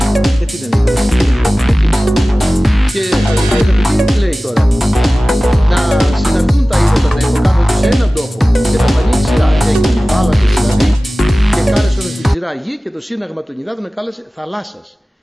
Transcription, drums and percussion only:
0.00 open hi-hat, tambourine, shaker
0.15 shaker
0.24 kick, snare, tambourine, shaker
0.49 open hi-hat, tambourine, shaker
0.63 shaker
0.72 kick, tambourine, shaker
0.87 open hi-hat
0.96 snare, open hi-hat, tambourine, shaker
1.11 shaker
1.20 kick, snare, tambourine, shaker
1.45 open hi-hat, tambourine, shaker
1.59 shaker
1.69 kick, tambourine, shaker
1.93 snare, open hi-hat, tambourine, shaker
2.07 shaker
2.16 kick, snare, tambourine, shaker
2.40 snare, open hi-hat, tambourine, shaker
2.55 shaker
2.65 kick, snare, tambourine, shaker
2.88 open hi-hat, tambourine, shaker
3.03 open hi-hat, shaker
3.12 snare, tambourine, shaker
3.27 closed hi-hat
3.37 open hi-hat, tambourine, shaker
3.51 shaker
3.61 kick, tambourine, shaker
3.85 open hi-hat, tambourine, shaker
3.99 shaker
4.08 kick, snare, tambourine, shaker
4.33 open hi-hat, tambourine, shaker
4.47 shaker
4.56 kick, tambourine, shaker
4.71 open hi-hat
4.81 open hi-hat, tambourine, shaker
4.95 shaker
5.04 kick, snare, tambourine, shaker
5.29 open hi-hat, tambourine, shaker
5.43 shaker
5.53 kick, tambourine, shaker
5.77 open hi-hat, tambourine, shaker
5.91 closed hi-hat, shaker
6.00 kick, snare, tambourine, shaker
6.15 snare
6.25 open hi-hat, tambourine, shaker
6.39 shaker
6.49 kick, tambourine, shaker
6.73 open hi-hat, tambourine, shaker
6.87 closed hi-hat, shaker
6.96 kick, snare, tambourine, shaker
7.11 closed hi-hat
7.20 open hi-hat, tambourine, shaker
7.35 shaker
7.45 kick, tambourine, shaker
7.69 open hi-hat, tambourine, shaker
7.83 shaker
7.92 kick, snare, tambourine, shaker
8.17 open hi-hat, tambourine, shaker
8.31 shaker
8.41 kick, tambourine, shaker
8.55 open hi-hat
8.64 open hi-hat, tambourine, shaker
8.79 shaker
8.88 kick, snare, tambourine, shaker
9.13 open hi-hat, tambourine, shaker
9.27 shaker
9.37 kick, tambourine, shaker
9.61 open hi-hat, tambourine, shaker
9.74 closed hi-hat, shaker
9.84 kick, snare, tambourine, shaker
9.99 snare
10.09 open hi-hat, tambourine, shaker
10.23 shaker
10.32 kick, snare, tambourine, shaker
10.40 snare, tambourine
10.47 snare, tambourine
10.52 snare, tambourine
10.56 open hi-hat, tambourine, shaker
10.71 closed hi-hat, shaker
10.80 kick, snare, tambourine, shaker
10.95 closed hi-hat
11.04 open hi-hat, tambourine, shaker
11.19 shaker
11.29 kick, ride, tambourine, shaker
11.53 open hi-hat, tambourine, shaker
11.67 shaker
11.76 kick, snare, ride, tambourine, shaker
12.01 open hi-hat, tambourine, shaker
12.15 shaker
12.25 kick, ride, tambourine, shaker

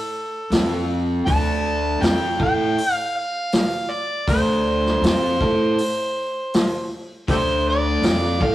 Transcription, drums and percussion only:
0.52 snare, open hi-hat
1.27 kick, open hi-hat
2.02 snare, open hi-hat
2.40 kick
2.78 open hi-hat
3.52 snare, open hi-hat
4.28 kick, open hi-hat
4.86 snare
5.03 snare, open hi-hat
5.41 kick
5.78 open hi-hat
6.54 snare, open hi-hat
7.28 kick, open hi-hat
8.03 snare, open hi-hat
8.41 kick

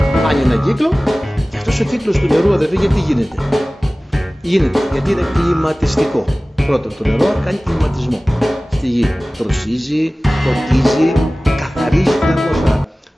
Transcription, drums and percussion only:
0.00 kick, snare
0.15 snare, open hi-hat
0.31 snare
0.45 kick, closed hi-hat
0.77 closed hi-hat
0.92 kick, snare
1.07 snare, closed hi-hat
1.37 kick, closed hi-hat
1.68 kick, closed hi-hat
1.85 snare
1.99 closed hi-hat
2.15 kick
2.29 snare, closed hi-hat
2.61 closed hi-hat
2.77 snare
2.90 kick, closed hi-hat
3.22 closed hi-hat
3.38 snare
3.52 snare, closed hi-hat
3.83 kick, closed hi-hat
4.12 kick, closed hi-hat
4.44 closed hi-hat
4.60 kick
4.74 snare, closed hi-hat
4.92 snare
5.05 closed hi-hat
5.21 snare
5.35 kick, closed hi-hat
5.67 closed hi-hat
5.82 kick, snare
5.97 snare, closed hi-hat
6.28 kick, closed hi-hat
6.58 kick, closed hi-hat
6.90 closed hi-hat
7.05 kick
7.19 snare, closed hi-hat
7.51 closed hi-hat
7.67 snare
7.80 kick, closed hi-hat
8.11 closed hi-hat
8.27 kick, snare
8.41 snare, closed hi-hat
8.72 kick, closed hi-hat
9.02 kick, closed hi-hat
9.19 snare
9.34 closed hi-hat
9.49 kick
10.24 kick, crash
10.55 closed hi-hat
10.71 kick, snare
10.85 snare, closed hi-hat
11.16 kick, closed hi-hat
11.45 kick, closed hi-hat
11.77 closed hi-hat
11.92 kick
12.05 snare, closed hi-hat
12.37 closed hi-hat
12.52 snare
12.66 kick, closed hi-hat

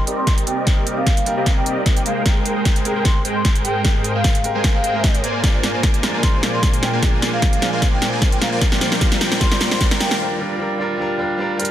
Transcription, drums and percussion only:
0.07 closed hi-hat
0.27 kick, snare, closed hi-hat
0.38 closed hi-hat
0.47 closed hi-hat
0.67 kick, snare, closed hi-hat
0.87 closed hi-hat
1.07 kick, snare, closed hi-hat
1.17 closed hi-hat
1.26 closed hi-hat
1.46 kick, snare, closed hi-hat
1.66 closed hi-hat
1.86 kick, snare, closed hi-hat
1.97 closed hi-hat
2.06 closed hi-hat
2.26 kick, snare, closed hi-hat
2.46 closed hi-hat
2.65 kick, snare, closed hi-hat
2.76 closed hi-hat
2.85 closed hi-hat
3.05 kick, snare, closed hi-hat
3.25 closed hi-hat
3.45 kick, snare, closed hi-hat
3.56 closed hi-hat
3.65 closed hi-hat
3.85 kick, snare, closed hi-hat
4.04 closed hi-hat
4.24 kick, snare, closed hi-hat
4.35 closed hi-hat
4.44 closed hi-hat
4.64 kick, snare, closed hi-hat
4.84 closed hi-hat
5.04 kick, snare, closed hi-hat
5.15 closed hi-hat
5.24 closed hi-hat
5.44 kick, snare, closed hi-hat
5.63 snare, closed hi-hat
5.83 kick, snare, closed hi-hat
5.94 closed hi-hat
6.03 snare, closed hi-hat
6.23 kick, snare, closed hi-hat
6.43 snare, closed hi-hat
6.63 kick, snare, closed hi-hat
6.73 closed hi-hat
6.83 snare, closed hi-hat
7.03 kick, snare, closed hi-hat
7.22 snare, closed hi-hat
7.42 kick, snare, closed hi-hat
7.53 closed hi-hat
7.62 snare, closed hi-hat
7.82 kick, snare, closed hi-hat
8.02 snare, closed hi-hat
8.22 kick, snare, closed hi-hat
8.32 closed hi-hat
8.42 snare, closed hi-hat
8.61 kick, snare, closed hi-hat
8.72 snare
8.81 snare, closed hi-hat
8.92 snare
9.01 kick, snare, closed hi-hat
9.12 snare, closed hi-hat
9.21 snare, closed hi-hat
9.32 snare
9.41 kick, snare, closed hi-hat
9.52 snare
9.61 snare, closed hi-hat
9.71 snare
9.81 kick, snare, closed hi-hat
9.91 snare, closed hi-hat
10.01 snare, closed hi-hat
10.11 snare
11.60 closed hi-hat
11.65 closed hi-hat

